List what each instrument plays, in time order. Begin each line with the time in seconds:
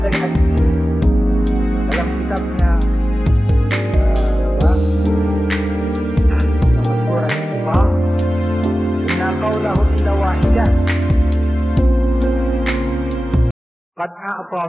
Already playing: 808-style bass A1
0.12 tine electric piano E3 A#3 C#4 D#4 G4, analog synth pad E3 C#4 D#4 G4, clap, closed hi-hat
0.35 808-style bass D#2, kick
0.57 tine electric piano E3 A#3 C#4 D#4 A#4, kick, closed hi-hat
1.01 808-style bass G#1, tine electric piano F#3 A#3 C4 D#4 G#4, analog synth pad G#3 C4 F#4, kick, closed hi-hat
1.47 closed hi-hat
1.93 808-style bass C2, clap
2.37 closed hi-hat
2.59 808-style bass G#1, kick
2.82 analog synth pad G#4, closed hi-hat
3.26 808-style bass G#2, kick, closed hi-hat
3.49 tine electric piano D4 A#4, kick
3.71 tine electric piano F#4 D5, clap, closed hi-hat
3.94 808-style bass G#1, tine electric piano F#4 D#5, kick
4.16 open hi-hat
4.39 tine electric piano D#4 C5
4.60 808-style bass D#2, tine electric piano G3 A#3 D4 D#4 A#4, analog synth pad G3 A#3 G4, kick, closed hi-hat, crash
5.05 tine electric piano G3 A#3 D4 D#4 A4, closed hi-hat
5.51 clap
5.95 closed hi-hat
6.17 808-style bass D2, kick
6.40 closed hi-hat
6.62 808-style bass A#2, kick
6.84 tine electric piano A#4 G5, closed hi-hat
7.07 tine electric piano G4 D#5
7.29 808-style bass D#3, clap, closed hi-hat
7.52 808-style bass A#2, tine electric piano F4 D5
7.74 808-style bass F2, analog synth pad D3 A3 F4 C5, tine electric piano A3 C4 D4 F4 C5, kick, closed hi-hat
8.19 closed hi-hat
8.63 tine electric piano A3 C4 D4 F4 G4, closed hi-hat
9.09 clap
9.53 closed hi-hat
9.75 808-style bass D2, kick
9.98 closed hi-hat
10.42 808-style bass D2, tine electric piano A3 C4 D4 F4 D5, kick, closed hi-hat
10.66 808-style bass F2, kick
10.88 clap, closed hi-hat
11.10 808-style bass D2, kick
11.32 closed hi-hat
11.76 808-style bass A#1, analog synth pad C#3 A#3, tine electric piano A#3 C4 C#4 F4 C5, kick, closed hi-hat
12.21 tine electric piano A#3 C4 C#4 F4 C5, closed hi-hat
12.67 clap
12.90 808-style bass C2
13.11 808-style bass A#1, closed hi-hat
13.34 808-style bass A#2, kick